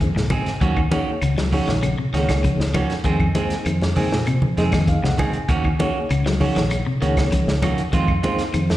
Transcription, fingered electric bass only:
0.16 0.28 C2 medium
0.46 muted fingered electric bass stroke soft
0.61 0.86 D#2 medium
1.22 1.60 C#2 medium
1.68 1.93 A#1 medium
2.13 2.51 C#2 medium
2.59 2.84 C#2 medium
3.05 3.30 F2 medium
3.66 3.91 F2 medium
4.12 4.37 A#2 medium
4.58 4.95 F2 medium
5.03 5.16 C2 medium
5.34 muted fingered electric bass stroke soft
5.49 5.74 D#2 medium
6.10 6.48 C#2 medium
6.56 6.81 A#1 medium
7.02 7.40 C#2 medium
7.48 7.73 C#2 medium
7.93 8.18 F2 loud
8.54 8.76 F2 medium

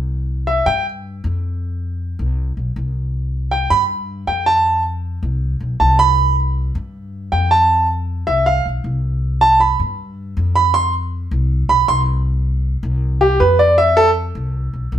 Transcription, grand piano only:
0.47 0.65 E5 medium
0.66 0.84 G5 medium
3.51 3.70 G5 medium
3.70 3.82 B5 medium
4.27 4.46 G5 medium
4.46 4.82 A5 medium
5.80 5.98 A5 medium
5.99 6.34 B5 loud
7.32 7.50 G5 medium
7.51 7.86 A5 medium
8.27 8.45 E5 medium
8.46 8.65 F5 medium
9.41 9.60 A5 medium
9.60 9.79 B5 medium
10.55 10.74 B5 medium
10.74 10.92 C6 loud
11.69 11.88 B5 medium
11.88 12.00 C6 medium
13.21 13.39 G4 medium
13.40 13.58 B4 medium
13.59 13.78 D5 medium
13.78 13.96 E5 medium
13.97 14.08 A4 loud

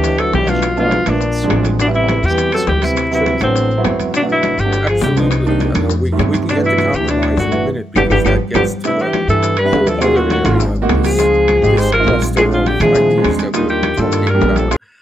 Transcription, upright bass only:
0.00 0.29 D2 medium
0.32 1.00 B1 medium
1.06 1.47 A#1 medium
1.50 2.18 A1 medium
2.23 2.64 E2 medium
2.67 3.35 D2 medium
3.41 3.82 A1 medium
3.84 4.53 G1 medium
4.58 4.99 G1 medium
5.02 5.70 C2 medium
5.74 6.16 F2 medium
6.19 6.87 G2 medium
6.93 7.34 D2 medium
7.37 7.64 G1 medium
7.95 8.06 G1 medium
8.10 8.21 G1 medium
8.24 8.36 G1 medium
8.54 8.65 G1 medium
9.28 9.69 G2 medium
9.72 10.40 D#2 medium
10.45 10.86 G#1 medium
10.89 11.57 C#2 medium
11.62 12.04 G#1 medium
12.06 12.75 A#1 medium
12.80 13.21 A#2 medium
13.24 13.92 D#2 medium
13.97 14.39 G2 medium
14.41 14.77 A#1 medium

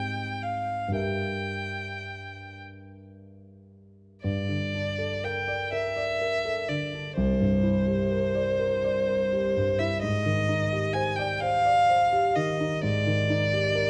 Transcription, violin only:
0.00 0.44 G5 soft
0.42 0.96 F5 soft
0.96 2.59 G5 medium
4.23 5.25 D5 medium
5.24 5.72 G5 medium
5.73 6.70 E5 medium
6.69 7.16 D5 medium
7.16 9.80 C5 medium
9.79 10.02 E5 medium
10.02 10.95 D#5 medium
10.93 11.17 G#5 medium
11.16 11.42 G5 medium
11.40 12.37 F5 medium
12.35 12.83 D#5 medium
12.84 13.89 D5 medium

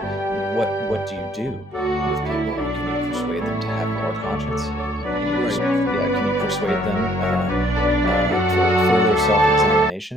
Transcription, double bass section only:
0.02 0.10 G1 medium
0.31 0.39 G1 soft
0.60 0.68 G1 soft
0.88 0.96 G1 medium
1.17 1.25 G1 soft
1.46 1.54 G1 soft
1.74 2.54 D2 medium
2.58 3.41 B1 medium
3.41 4.23 A1 medium
4.24 5.04 D2 medium
5.06 5.86 B1 medium
5.87 6.67 G1 medium
6.66 7.48 F#1 medium
7.50 8.29 B1 medium
8.31 9.11 F#2 medium
9.11 9.90 D2 medium

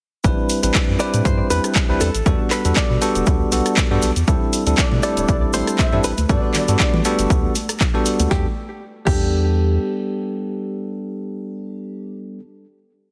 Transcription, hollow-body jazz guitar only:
1.00 1.25 D5 loud
1.25 1.50 C5 loud
1.50 2.02 B4 loud
2.01 2.48 A4 medium
2.51 2.75 B4 loud
2.77 3.73 D5 medium
5.03 5.53 D5 loud
5.54 6.04 C5 loud
6.04 7.77 B4 medium
8.31 8.46 G4 medium
9.07 12.39 G4 medium

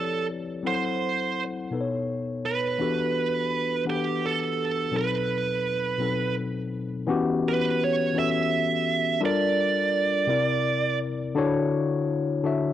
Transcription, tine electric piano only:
0.00 0.66 F3 medium
0.00 0.64 C4 medium
0.00 0.65 E4 medium
0.00 0.66 G4 medium
0.00 0.66 A4 medium
0.00 0.66 B4 medium
0.00 0.66 C#5 soft
0.00 0.42 D5 medium
0.63 1.44 F#3 medium
0.63 1.45 C4 medium
0.63 1.45 E4 medium
0.63 1.46 A4 medium
0.63 1.46 F#5 medium
1.71 2.52 B2 medium
1.71 2.52 B3 medium
1.71 2.52 D#4 medium
1.71 2.53 A4 medium
1.71 1.80 B4 medium
1.81 2.57 C#5 medium
2.78 3.59 E3 medium
2.78 3.59 B3 medium
2.78 3.60 D4 medium
2.78 3.60 F#4 medium
2.78 3.61 G4 medium
2.78 3.61 A4 medium
3.85 4.66 E3 medium
3.85 4.66 B3 soft
3.85 4.67 D4 soft
3.85 4.67 G4 soft
3.85 3.94 A4 soft
3.85 4.67 F#5 soft
3.95 4.71 B4 medium
4.91 5.73 B2 medium
4.91 5.73 F#3 medium
4.91 5.73 C4 medium
4.91 5.74 D#4 medium
4.91 5.74 A4 medium
5.98 6.80 B2 medium
5.98 6.80 F#3 medium
5.98 6.81 C4 medium
5.98 6.81 D#4 medium
5.98 6.82 A4 medium
7.07 7.88 E3 loud
7.07 7.88 B3 medium
7.07 7.88 C#4 medium
7.07 7.89 F#4 medium
7.07 7.89 G4 loud
8.13 8.94 E3 medium
8.13 8.95 B3 medium
8.13 8.95 C#4 medium
8.13 8.96 F#4 medium
8.18 8.96 A4 medium
9.20 10.01 G3 medium
9.20 10.02 D4 medium
9.20 10.02 F4 medium
9.20 10.03 A4 medium
9.20 10.03 A#4 medium
10.27 11.08 C3 medium
10.27 11.09 C4 medium
10.27 11.09 E4 medium
10.27 11.09 A#4 medium
10.27 11.10 D5 medium
11.35 12.16 D3 loud
11.35 12.16 D4 medium
11.35 12.17 E4 medium
11.35 12.17 F#4 medium
11.35 12.18 C#5 loud
12.43 12.73 D3 medium
12.43 12.73 D4 medium
12.43 12.73 E4 medium
12.43 12.73 F#4 medium
12.43 12.73 E5 medium

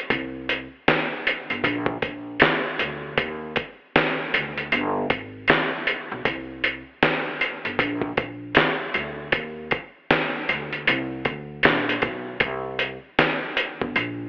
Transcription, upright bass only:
0.10 0.65 C2 loud
1.50 1.63 G1 medium
1.64 1.98 A#1 loud
2.03 2.36 A#1 medium
2.80 3.13 D2 medium
3.18 3.52 D#2 loud
4.34 4.67 D2 medium
4.72 5.06 G1 loud
5.11 5.44 G#1 medium
6.12 6.24 B1 loud
6.26 6.80 C2 loud
7.65 7.77 G1 medium
7.79 8.13 A#1 loud
8.18 8.52 A#1 medium
8.95 9.28 D2 medium
9.33 9.67 D#2 loud
10.49 10.83 D2 medium
10.88 11.21 C2 loud
11.26 11.59 D2 medium
11.65 11.98 A#1 medium
12.03 12.36 B1 medium
12.41 12.96 C2 loud
13.82 13.94 G1 medium
13.96 14.29 A#1 loud

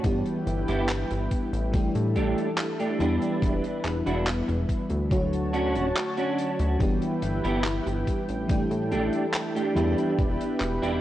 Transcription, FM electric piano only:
0.03 1.64 E3 medium
0.03 1.65 G3 medium
0.03 1.65 B3 medium
0.03 1.65 D4 medium
0.03 1.66 G4 medium
1.72 2.91 E3 medium
1.72 2.91 G3 medium
1.72 2.92 A3 medium
1.72 2.92 D4 medium
1.72 2.93 G4 medium
2.99 5.02 E3 medium
2.99 5.03 G3 medium
2.99 5.03 B3 medium
2.99 5.04 D4 medium
5.10 6.71 D3 medium
5.10 6.72 F#3 medium
5.10 6.72 A3 medium
5.10 6.73 F#4 medium
5.10 6.72 C#5 medium
6.79 8.40 E3 medium
6.79 8.41 G3 medium
6.79 8.41 B3 medium
6.79 8.41 D4 medium
6.79 8.42 G4 medium
8.48 9.67 E3 medium
8.48 9.67 G3 medium
8.48 9.68 A3 medium
8.48 9.68 D4 medium
8.48 9.69 G4 medium
9.75 11.00 E3 medium
9.75 11.00 G3 medium
9.75 11.00 B3 medium
9.75 11.00 D4 medium
9.75 11.00 G4 loud

